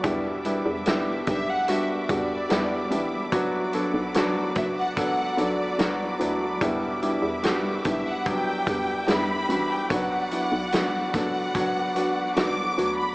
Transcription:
<<
  \new Staff \with { instrumentName = "Violin section" } { \time 4/4 \key b \minor \tempo 4 = 73 r4. e''16 fis''16 e''8 d''4 r8 | r4. e''16 fis''16 fis''8 d''4 r8 | r4. e''16 fis''16 g''4 b''8. g''16 | fis''4. fis''4. d'''8. b''16 | }
  \new Staff \with { instrumentName = "String section" } { \time 4/4 \key b \minor << { <b'' d'''>1~ | <b'' d'''>1~ | <b'' d'''>1~ | <b'' d'''>1 | } \\ { <g e''>1 | <fis' d''>1 | <e' e''>1 | <fis' d''>1 | } >> }
  \new Staff \with { instrumentName = "Felt piano" } { \time 4/4 \key b \minor << { <g b d' e'>8 <g b d' e'>8 <g b d' e'>8 <g b d' g'>8 <g b d' fis'>8 <g b d' fis'>8 <g b d' e'>8 <g b d' e'>8 | <fis b d' fis'>8 <fis b d' a'>8 <fis b d' fis'>8 <fis b d' fis'>8 <fis b d' a'>8 <fis b d' a'>8 <fis b d' fis'>8 <fis b d' e'>8 | <g b d' e'>8 <g b d' e'>8 <g b d' fis'>8 <g b d' e'>8 <fis g b d'>8 <g b d' g'>8 <g b d' e'>8 <g b d' fis'>8 | <fis b d' fis'>8 <fis b d' e'>8 <fis b d' fis'>8 <fis b d' a'>8 <fis b d' fis'>8 <fis b d' fis'>8 <fis b d' fis'>8 <fis b d' fis'>8 | } \\ { b,4. r2 r8 | r1 | b,4. r2 r8 | r1 | } >> }
  \new Staff \with { instrumentName = "FM bass" } { \clef bass \time 4/4 \key b \minor e,8. e,8. b,,4 e,8 e,8 a,,8 | b,,8. b,,8. fis,,4 b,,8 b,,8 d,8 | e,8. e,8. b,,4 e,8 e,8 a,,8 | b,,8. b,,8. fis,,4 b,,8 b,,8 d,8 | }
  \new DrumStaff \with { instrumentName = "Drums" } \drummode { \time 4/4 <hh bd>8 hh8 <hh sn>8 <hh bd sn>8 hh8 <hh bd>8 <hh sn>8 hh8 | <hh bd>8 hh8 <hh sn>8 <hh bd sn>8 <hh bd>8 hh8 <hh sn>8 hh8 | <hh bd>8 hh8 <hh sn>8 <hh bd>8 <hh bd>8 <hh bd>8 <hh sn>8 hh8 | <hh bd>8 hh8 <hh sn>8 <hh bd sn>8 <hh bd>8 hh8 <hh sn>8 hh8 | }
>>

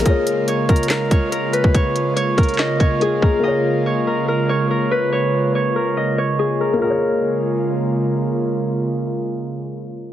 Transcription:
<<
  \new Staff \with { instrumentName = "Harp" } { \time 4/4 \key bes \phrygian \tempo 4 = 142 ees''4 des''8 bes'8 bes'8 des''8 bes'8 ces''8 | des''4 des''8 bes'8 ees''8 des''8 aes'8 bes'8 | ees''4 des''8 bes'8 bes'8 des''8 bes'8 ces''8 | des''4 des''8 bes'8 ees''8 des''8 aes'8 bes'8 |
bes'2. r4 | r1 | }
  \new Staff \with { instrumentName = "Grand piano" } { \time 4/4 \key bes \phrygian <bes f' aes' des''>1~ | <bes f' aes' des''>2. <bes f' aes' bes'>4 | <bes f' aes' des''>1~ | <bes f' aes' des''>1 |
<bes f' aes' des''>1~ | <bes f' aes' des''>1 | }
  \new Staff \with { instrumentName = "Analog synth pad" } { \clef bass \time 4/4 \key bes \phrygian << { <des bes f'>1~ | <des bes f'>1~ | <des bes f'>1~ | <des bes f'>1 |
<des aes bes f'>1~ | <des aes bes f'>1 | } \\ { aes1~ | aes1 | aes1~ | aes1 |
r1 | r1 | } >> }
  \new DrumStaff \with { instrumentName = "Drums" } \drummode { \time 4/4 <hh bd>8 hh8 \tuplet 3/2 { hh16 r16 r16 <hh bd>16 hh16 hh16 } <hc hh sn>8 <hh bd>8 hh8 hh16 bd16 | <hh bd>8 hh8 hh8 <hh bd>32 hh32 hh32 hh32 <hc hh sn>8 <hh bd>8 hh8 bd8 | r4 r4 r4 r4 | r4 r4 r4 r4 |
r4 r4 r4 r4 | r4 r4 r4 r4 | }
>>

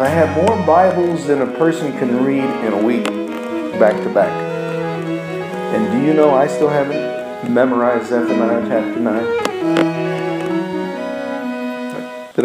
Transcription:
<<
  \new Staff \with { instrumentName = "Violin" } { \time 3/4 \key b \major \tempo 4 = 132 gis''4 fis''4. r8 | dis''4 e''8 dis''4.~ | dis''4 dis''4 fis''4 | e''2 e''4 |
dis''4 dis''4 fis''8 r8 | fis''8 r2 r8 | b''8 r2 r8 | gis''4 gis''4 ais''4 |
b''4 b''4. r8 | }
  \new Staff \with { instrumentName = "Violin" } { \time 3/4 \key b \major b16 dis'16 fis'16 b'16 fis'16 dis'16 b16 dis'16 ais16 cis'16 fis'16 ais'16 | b'4 b'4 cis''4 | b'4 b'4 ais'4 | b'2 cis''4 |
b'4 cis''8. dis''8. cis''8 | dis''8 r2 r8 | dis''8 r2 r8 | dis''4 cis''4 cis''4 |
dis''4 dis''4. r8 | }
  \new Staff \with { instrumentName = "Cello" } { \time 3/4 \key b \major fis,4 r4 b'8 ais'16 gis'16 | fis'8. gis'8. fis'8 gis'8 fis'16 e'16~ | e'8 dis'16 e'16 dis'8 e'16 dis'16 cis''8 b'16 ais'16 | gis'8. ais'8. gis'16 fis'16 e'8 fis'16 gis'16 |
gis'4 fis'4 b'8 ais'16 gis'16 | fis'8. gis'8. fis'8 gis'8 fis'16 e'16~ | e'8 dis'16 e'16 dis'8 e'16 dis'16 ais'8 gis'16 fis'16 | e'8. fis'8. e'16 fis'16 e'8 dis'16 cis'16 |
cis'4 b4 r4 | }
  \new Staff \with { instrumentName = "Viola" } { \clef bass \time 3/4 \key b \major dis''2~ dis''8 r8 | b4 gis4 ais4 | gis4 ais4 fis4 | e2. |
fis2~ fis8 r8 | b4 r2 | gis4 r2 | e2 fis4 |
b2~ b8 r8 | }
>>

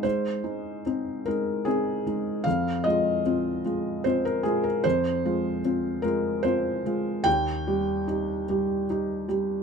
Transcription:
\new Staff \with { instrumentName = "Felt piano" } { \time 3/4 \key f \minor \tempo 4 = 75 << { c''4. bes'8 aes'4 | f''8 ees''4. c''16 bes'16 aes'16 bes'16 | c''4. bes'8 c''4 | g''2. | } \\ { aes,8 <aes ees'>8 <c' ees'>8 <aes ees'>8 <c' ees'>8 <aes ees'>8 | f,8 <aes f'>8 <c' f'>8 <aes f'>8 <c' f'>8 <aes f'>8 | f,8 <aes f'>8 <c' f'>8 <aes f'>8 <c' f'>8 <aes f'>8 | ees,8 <g g'>8 <ees' g'>8 <g g'>8 <ees' g'>8 <g g'>8 | } >> }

